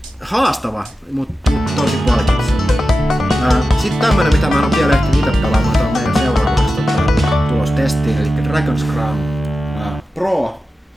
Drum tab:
HH |x---x---x-----|x-x-x-x-x-x-x-|x-x-x-x-x-x-x-|x-x-x-x-x-x-x-|
SD |--------------|--o-o-------o-|----o-------o-|----o---o-----|
T1 |--------------|--------------|--------------|--------------|
FT |--------------|--------------|--------------|--------------|
BD |--------------|o-----o-o-o-o-|o-----o-o---o-|o-----o-o-o-o-|

HH |x-x-x-x-------|--------------|--------------|
SD |----o------o--|o-------------|--------------|
T1 |--------oo----|--------------|--------------|
FT |------------o-|o-------------|--------------|
BD |o-----o-o----o|--------------|--------------|